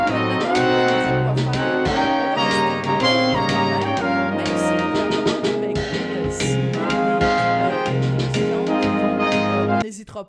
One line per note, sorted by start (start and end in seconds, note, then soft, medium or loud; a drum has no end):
0.00 1.98 F#3 medium
0.00 1.98 C4 medium
0.07 0.37 A1 loud
0.07 0.41 A2 soft
0.07 0.42 F#3 soft
0.07 0.41 F#3 medium
0.07 2.01 A3 medium
0.07 0.42 C4 medium
0.07 0.41 C4 medium
0.07 3.94 D#4 medium
0.07 0.41 D#4 medium
0.07 0.43 D#4 medium
0.07 kick soft
0.07 ride medium
0.11 0.42 C4 loud
0.11 0.42 F#4 loud
0.11 0.42 A4 medium
0.11 0.42 D#5 loud
0.39 1.34 C4 loud
0.39 1.34 D#4 loud
0.39 1.34 F#4 loud
0.39 muted upright bass stroke soft
0.39 snare soft
0.44 1.35 D#4 loud
0.44 1.35 A4 medium
0.44 1.35 C5 loud
0.44 1.35 F#5 loud
0.55 1.03 B1 loud
0.55 0.90 A2 medium
0.55 0.90 F#3 medium
0.55 0.90 C4 medium
0.55 0.91 D#4 medium
0.55 kick soft
0.55 hi-hat pedal medium
0.55 ride medium
0.88 ride medium
1.04 1.51 C2 loud
1.04 1.38 A2 medium
1.04 1.39 F#3 medium
1.04 1.39 C4 medium
1.04 1.40 D#4 medium
1.04 kick soft
1.36 snare medium
1.52 2.00 D2 medium
1.52 1.87 A2 medium
1.52 1.87 F#3 medium
1.52 1.88 C4 medium
1.52 1.84 C4 medium
1.52 1.88 D#4 medium
1.52 1.84 D#4 medium
1.52 1.85 F#4 medium
1.52 1.84 A4 medium
1.52 1.84 C5 medium
1.52 1.84 F#5 medium
1.52 kick soft
1.52 hi-hat pedal medium
1.52 ride medium
1.85 2.32 A#3 medium
1.85 2.32 C#4 medium
1.85 2.32 D#4 medium
1.85 2.32 G4 medium
1.85 2.32 A#4 medium
1.85 2.32 C#5 medium
1.85 2.32 G5 loud
1.85 kick medium
1.85 crash medium
2.02 2.49 D#2 medium
2.02 3.95 C#3 medium
2.02 2.36 D#3 soft
2.02 4.92 G3 medium
2.02 2.36 A#3 medium
2.02 5.88 A#3 medium
2.02 2.37 C#4 medium
2.02 2.37 G4 medium
2.36 2.80 C#3 loud
2.36 2.81 G3 medium
2.36 2.80 A#3 medium
2.36 2.81 G4 loud
2.36 2.81 C#5 loud
2.36 2.81 D#5 loud
2.36 2.81 A#5 loud
2.50 2.98 G2 loud
2.50 2.85 D#3 medium
2.50 2.85 A#3 medium
2.50 2.86 C#4 medium
2.50 2.86 G4 medium
2.50 kick soft
2.50 hi-hat pedal medium
2.50 ride medium
2.83 2.98 C#3 medium
2.83 2.98 G3 medium
2.83 2.98 A#3 medium
2.83 2.99 G4 medium
2.83 2.99 C#5 medium
2.83 3.00 D#5 medium
2.83 2.99 A#5 loud
2.83 ride medium
2.99 3.47 A#2 loud
2.99 3.34 D#3 medium
2.99 3.34 A#3 soft
2.99 3.30 C4 loud
2.99 3.35 C#4 medium
2.99 3.35 G4 medium
2.99 3.31 G#4 loud
2.99 3.31 C#5 loud
2.99 3.31 F5 medium
2.99 3.31 C6 loud
2.99 kick soft
2.99 ride medium
3.32 3.82 C#3 medium
3.32 3.82 G3 loud
3.32 3.81 A#3 loud
3.32 3.81 G4 medium
3.32 3.82 C#5 loud
3.32 3.81 D#5 medium
3.32 3.81 A#5 loud
3.32 kick medium
3.47 3.95 G#2 loud
3.47 3.82 D#3 medium
3.47 3.83 A#3 medium
3.47 3.83 C#4 medium
3.47 3.83 G4 medium
3.47 kick soft
3.47 hi-hat pedal medium
3.47 ride medium
3.81 3.95 A#3 medium
3.81 3.96 C#4 medium
3.81 3.97 D#4 medium
3.81 3.96 G4 medium
3.81 3.97 A#4 medium
3.81 3.97 C#5 medium
3.81 3.97 G5 medium
3.81 ride medium
3.96 4.31 G2 soft
3.96 4.44 G2 medium
3.96 4.93 C#3 medium
3.96 4.31 F3 soft
3.96 4.29 A#3 medium
3.96 4.32 A#3 medium
3.96 4.29 C#4 medium
3.96 4.32 C#4 medium
3.96 4.30 C#4 medium
3.96 4.93 F4 medium
3.96 4.29 F4 medium
3.96 4.31 A#4 medium
3.96 4.31 F5 loud
3.96 kick soft
3.96 ride medium
4.00 4.30 G4 medium
4.30 4.90 F3 medium
4.30 5.72 A#3 medium
4.30 4.91 C#4 medium
4.30 5.72 D#4 medium
4.30 4.91 G4 medium
4.30 5.73 A#4 medium
4.30 5.72 D#5 loud
4.45 4.92 F2 loud
4.45 4.80 G2 medium
4.45 4.80 F3 medium
4.45 4.81 A#3 medium
4.45 4.81 C#4 medium
4.45 kick soft
4.45 hi-hat pedal medium
4.45 ride medium
4.79 ride medium
4.93 5.40 E2 medium
4.93 5.28 C3 medium
4.93 5.91 C3 medium
4.93 5.29 G#3 medium
4.93 5.29 A#3 medium
4.93 5.91 D#4 medium
4.93 9.77 G#4 medium
4.93 snare medium
4.97 5.30 E4 medium
5.10 snare medium
5.26 snare loud
5.42 5.89 D#2 medium
5.42 5.77 C3 medium
5.42 5.77 G#3 medium
5.42 5.77 A#3 medium
5.42 5.78 E4 medium
5.42 snare medium
5.42 hi-hat pedal medium
5.75 kick medium
5.75 crash medium
5.91 6.38 F2 loud
5.91 6.26 F2 medium
5.91 6.26 D#3 medium
5.91 9.77 D#3 medium
5.91 6.27 G#3 medium
5.91 7.85 C4 medium
5.91 6.27 C4 medium
5.91 9.82 F4 medium
5.91 kick soft
5.91 snare soft
6.24 kick medium
6.40 6.70 C2 loud
6.40 6.74 F2 medium
6.40 6.74 D#3 medium
6.40 6.75 G#3 medium
6.40 6.75 C4 medium
6.40 kick soft
6.40 hi-hat pedal medium
6.40 ride medium
6.73 7.18 G#3 medium
6.73 7.18 C4 medium
6.73 7.18 D#4 medium
6.73 7.18 F4 medium
6.73 7.18 G#4 medium
6.73 7.19 C5 medium
6.73 7.19 F5 medium
6.73 muted upright bass stroke soft
6.73 ride medium
6.88 7.36 D#2 medium
6.88 7.23 F2 soft
6.88 7.23 D#3 soft
6.88 7.24 G#3 medium
6.88 7.24 C4 medium
6.88 kick soft
6.88 ride medium
7.19 7.66 G#3 medium
7.19 7.66 C4 medium
7.19 7.65 D#4 medium
7.19 7.66 F4 medium
7.19 7.66 G#4 medium
7.19 7.66 C5 medium
7.19 7.66 F5 loud
7.19 kick loud
7.19 crash medium
7.37 7.67 A#1 medium
7.37 7.71 F2 medium
7.37 7.72 D#3 medium
7.37 7.72 G#3 medium
7.37 7.72 C4 medium
7.37 hi-hat pedal medium
7.68 7.86 D#4 medium
7.68 7.85 G4 medium
7.68 7.86 G#4 medium
7.68 7.86 C5 medium
7.68 7.86 G5 loud
7.68 muted upright bass stroke soft
7.85 8.33 C2 medium
7.85 8.20 F2 medium
7.85 8.21 D#3 soft
7.85 8.21 G#3 medium
7.85 8.22 C4 medium
7.85 9.82 A#4 medium
7.85 kick soft
7.85 ride medium
8.01 snare soft
8.18 snare medium
8.33 8.81 D#2 medium
8.33 8.69 F2 medium
8.33 8.69 D#3 medium
8.33 8.69 G#3 medium
8.33 8.69 C4 medium
8.33 kick soft
8.33 hi-hat pedal medium
8.33 ride medium
8.66 9.12 G#3 medium
8.66 9.12 C4 medium
8.66 9.14 C4 medium
8.66 9.13 D#4 medium
8.66 9.13 F4 medium
8.66 9.13 G#4 medium
8.66 9.14 D#5 loud
8.66 ride medium
8.82 9.17 F2 medium
8.82 9.30 G2 medium
8.82 9.18 D#3 medium
8.82 9.18 G#3 medium
8.82 9.19 C4 medium
8.82 kick soft
8.82 ride medium
9.17 9.62 G#3 medium
9.17 9.62 C4 medium
9.17 9.62 D#4 medium
9.17 9.62 F4 medium
9.17 9.62 G#4 medium
9.17 9.62 D#5 loud
9.31 9.66 F2 medium
9.31 9.79 G#2 loud
9.31 9.67 D#3 medium
9.31 9.67 G#3 medium
9.31 9.67 C4 medium
9.31 kick soft
9.31 hi-hat pedal medium
9.31 ride medium
9.64 9.80 G#3 medium
9.64 9.80 C4 medium
9.64 9.81 F4 medium
9.64 9.82 F5 loud
9.69 9.82 D#4 medium
9.69 9.82 G#4 medium
9.69 9.82 C5 medium